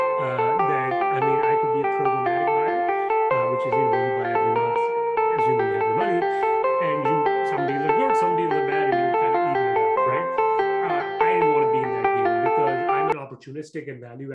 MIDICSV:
0, 0, Header, 1, 3, 480
1, 0, Start_track
1, 0, Tempo, 416667
1, 681, Time_signature, 4, 2, 24, 8
1, 15119, End_track
2, 0, Start_track
2, 0, Title_t, "Clean electric guitar"
2, 0, Program_c, 0, 27
2, 0, Note_on_c, 0, 72, 68
2, 421, Note_off_c, 0, 72, 0
2, 444, Note_on_c, 0, 69, 59
2, 679, Note_off_c, 0, 69, 0
2, 684, Note_on_c, 0, 67, 85
2, 1021, Note_off_c, 0, 67, 0
2, 1051, Note_on_c, 0, 65, 64
2, 1166, Note_off_c, 0, 65, 0
2, 1167, Note_on_c, 0, 67, 67
2, 1398, Note_off_c, 0, 67, 0
2, 1402, Note_on_c, 0, 69, 73
2, 1637, Note_off_c, 0, 69, 0
2, 1650, Note_on_c, 0, 69, 77
2, 2097, Note_off_c, 0, 69, 0
2, 2121, Note_on_c, 0, 67, 63
2, 2352, Note_off_c, 0, 67, 0
2, 2366, Note_on_c, 0, 67, 73
2, 2603, Note_off_c, 0, 67, 0
2, 2605, Note_on_c, 0, 65, 84
2, 2843, Note_off_c, 0, 65, 0
2, 2851, Note_on_c, 0, 69, 70
2, 3086, Note_off_c, 0, 69, 0
2, 3086, Note_on_c, 0, 65, 74
2, 3324, Note_off_c, 0, 65, 0
2, 3324, Note_on_c, 0, 67, 72
2, 3562, Note_off_c, 0, 67, 0
2, 3571, Note_on_c, 0, 69, 68
2, 3806, Note_off_c, 0, 69, 0
2, 3811, Note_on_c, 0, 72, 74
2, 4257, Note_off_c, 0, 72, 0
2, 4291, Note_on_c, 0, 69, 70
2, 4526, Note_off_c, 0, 69, 0
2, 4529, Note_on_c, 0, 67, 85
2, 4864, Note_off_c, 0, 67, 0
2, 4892, Note_on_c, 0, 65, 63
2, 5007, Note_off_c, 0, 65, 0
2, 5013, Note_on_c, 0, 69, 68
2, 5246, Note_off_c, 0, 69, 0
2, 5250, Note_on_c, 0, 70, 69
2, 5466, Note_off_c, 0, 70, 0
2, 5480, Note_on_c, 0, 70, 79
2, 5932, Note_off_c, 0, 70, 0
2, 5960, Note_on_c, 0, 69, 69
2, 6190, Note_off_c, 0, 69, 0
2, 6204, Note_on_c, 0, 69, 74
2, 6443, Note_off_c, 0, 69, 0
2, 6445, Note_on_c, 0, 67, 96
2, 6683, Note_off_c, 0, 67, 0
2, 6690, Note_on_c, 0, 69, 69
2, 6920, Note_on_c, 0, 65, 73
2, 6926, Note_off_c, 0, 69, 0
2, 7159, Note_off_c, 0, 65, 0
2, 7163, Note_on_c, 0, 67, 73
2, 7403, Note_off_c, 0, 67, 0
2, 7405, Note_on_c, 0, 69, 67
2, 7643, Note_off_c, 0, 69, 0
2, 7650, Note_on_c, 0, 72, 73
2, 8097, Note_off_c, 0, 72, 0
2, 8124, Note_on_c, 0, 69, 66
2, 8363, Note_off_c, 0, 69, 0
2, 8364, Note_on_c, 0, 67, 90
2, 8701, Note_off_c, 0, 67, 0
2, 8732, Note_on_c, 0, 65, 71
2, 8848, Note_off_c, 0, 65, 0
2, 8848, Note_on_c, 0, 67, 80
2, 9085, Note_off_c, 0, 67, 0
2, 9091, Note_on_c, 0, 69, 77
2, 9313, Note_off_c, 0, 69, 0
2, 9327, Note_on_c, 0, 69, 80
2, 9775, Note_off_c, 0, 69, 0
2, 9804, Note_on_c, 0, 67, 70
2, 10033, Note_off_c, 0, 67, 0
2, 10046, Note_on_c, 0, 67, 76
2, 10275, Note_off_c, 0, 67, 0
2, 10280, Note_on_c, 0, 65, 103
2, 10520, Note_off_c, 0, 65, 0
2, 10529, Note_on_c, 0, 69, 79
2, 10764, Note_on_c, 0, 65, 78
2, 10765, Note_off_c, 0, 69, 0
2, 10996, Note_off_c, 0, 65, 0
2, 11001, Note_on_c, 0, 67, 80
2, 11241, Note_off_c, 0, 67, 0
2, 11244, Note_on_c, 0, 69, 75
2, 11482, Note_off_c, 0, 69, 0
2, 11489, Note_on_c, 0, 72, 76
2, 11936, Note_off_c, 0, 72, 0
2, 11961, Note_on_c, 0, 69, 71
2, 12200, Note_on_c, 0, 67, 89
2, 12201, Note_off_c, 0, 69, 0
2, 12539, Note_off_c, 0, 67, 0
2, 12552, Note_on_c, 0, 65, 70
2, 12671, Note_off_c, 0, 65, 0
2, 12671, Note_on_c, 0, 67, 83
2, 12909, Note_on_c, 0, 69, 79
2, 12917, Note_off_c, 0, 67, 0
2, 13138, Note_off_c, 0, 69, 0
2, 13152, Note_on_c, 0, 69, 87
2, 13631, Note_off_c, 0, 69, 0
2, 13631, Note_on_c, 0, 67, 77
2, 13861, Note_off_c, 0, 67, 0
2, 13875, Note_on_c, 0, 67, 78
2, 14116, Note_on_c, 0, 65, 105
2, 14120, Note_off_c, 0, 67, 0
2, 14354, Note_on_c, 0, 69, 77
2, 14360, Note_off_c, 0, 65, 0
2, 14597, Note_on_c, 0, 65, 84
2, 14600, Note_off_c, 0, 69, 0
2, 14841, Note_off_c, 0, 65, 0
2, 14846, Note_on_c, 0, 67, 84
2, 15082, Note_off_c, 0, 67, 0
2, 15119, End_track
3, 0, Start_track
3, 0, Title_t, "Picked electric bass"
3, 0, Program_c, 1, 34
3, 0, Note_on_c, 1, 33, 79
3, 163, Note_off_c, 1, 33, 0
3, 202, Note_on_c, 1, 36, 75
3, 435, Note_on_c, 1, 29, 73
3, 453, Note_off_c, 1, 36, 0
3, 642, Note_off_c, 1, 29, 0
3, 678, Note_on_c, 1, 31, 87
3, 1087, Note_off_c, 1, 31, 0
3, 1155, Note_on_c, 1, 38, 78
3, 1361, Note_off_c, 1, 38, 0
3, 1405, Note_on_c, 1, 34, 79
3, 1709, Note_off_c, 1, 34, 0
3, 1874, Note_on_c, 1, 31, 85
3, 2081, Note_off_c, 1, 31, 0
3, 2114, Note_on_c, 1, 34, 80
3, 2320, Note_off_c, 1, 34, 0
3, 2354, Note_on_c, 1, 29, 73
3, 2969, Note_off_c, 1, 29, 0
3, 3077, Note_on_c, 1, 36, 73
3, 3317, Note_off_c, 1, 36, 0
3, 3317, Note_on_c, 1, 33, 77
3, 3625, Note_off_c, 1, 33, 0
3, 3804, Note_on_c, 1, 29, 79
3, 4006, Note_off_c, 1, 29, 0
3, 4039, Note_on_c, 1, 28, 79
3, 4283, Note_off_c, 1, 28, 0
3, 4283, Note_on_c, 1, 33, 77
3, 4486, Note_off_c, 1, 33, 0
3, 4522, Note_on_c, 1, 34, 86
3, 4930, Note_off_c, 1, 34, 0
3, 5001, Note_on_c, 1, 41, 77
3, 5205, Note_off_c, 1, 41, 0
3, 5242, Note_on_c, 1, 38, 75
3, 5548, Note_off_c, 1, 38, 0
3, 5721, Note_on_c, 1, 34, 88
3, 5957, Note_off_c, 1, 34, 0
3, 5957, Note_on_c, 1, 38, 76
3, 6163, Note_off_c, 1, 38, 0
3, 6202, Note_on_c, 1, 31, 77
3, 6406, Note_off_c, 1, 31, 0
3, 6436, Note_on_c, 1, 33, 88
3, 6847, Note_off_c, 1, 33, 0
3, 6919, Note_on_c, 1, 40, 74
3, 7124, Note_off_c, 1, 40, 0
3, 7160, Note_on_c, 1, 36, 82
3, 7365, Note_off_c, 1, 36, 0
3, 7392, Note_on_c, 1, 29, 90
3, 7600, Note_off_c, 1, 29, 0
3, 7636, Note_on_c, 1, 29, 84
3, 7842, Note_off_c, 1, 29, 0
3, 7877, Note_on_c, 1, 28, 76
3, 8083, Note_off_c, 1, 28, 0
3, 8106, Note_on_c, 1, 36, 68
3, 8317, Note_off_c, 1, 36, 0
3, 8353, Note_on_c, 1, 38, 100
3, 8765, Note_off_c, 1, 38, 0
3, 8844, Note_on_c, 1, 33, 73
3, 9047, Note_off_c, 1, 33, 0
3, 9082, Note_on_c, 1, 29, 80
3, 9388, Note_off_c, 1, 29, 0
3, 9561, Note_on_c, 1, 38, 87
3, 9799, Note_off_c, 1, 38, 0
3, 9799, Note_on_c, 1, 41, 95
3, 10004, Note_off_c, 1, 41, 0
3, 10034, Note_on_c, 1, 36, 84
3, 10241, Note_off_c, 1, 36, 0
3, 10274, Note_on_c, 1, 38, 108
3, 10685, Note_off_c, 1, 38, 0
3, 10761, Note_on_c, 1, 33, 78
3, 10965, Note_off_c, 1, 33, 0
3, 10991, Note_on_c, 1, 29, 88
3, 11301, Note_off_c, 1, 29, 0
3, 11476, Note_on_c, 1, 38, 94
3, 11708, Note_off_c, 1, 38, 0
3, 11708, Note_on_c, 1, 41, 92
3, 11918, Note_off_c, 1, 41, 0
3, 11960, Note_on_c, 1, 36, 91
3, 12164, Note_off_c, 1, 36, 0
3, 12204, Note_on_c, 1, 38, 104
3, 12611, Note_off_c, 1, 38, 0
3, 12673, Note_on_c, 1, 33, 73
3, 12881, Note_off_c, 1, 33, 0
3, 12912, Note_on_c, 1, 29, 79
3, 13223, Note_off_c, 1, 29, 0
3, 13393, Note_on_c, 1, 38, 99
3, 13631, Note_off_c, 1, 38, 0
3, 13631, Note_on_c, 1, 41, 95
3, 13840, Note_off_c, 1, 41, 0
3, 13871, Note_on_c, 1, 36, 93
3, 14081, Note_off_c, 1, 36, 0
3, 15119, End_track
0, 0, End_of_file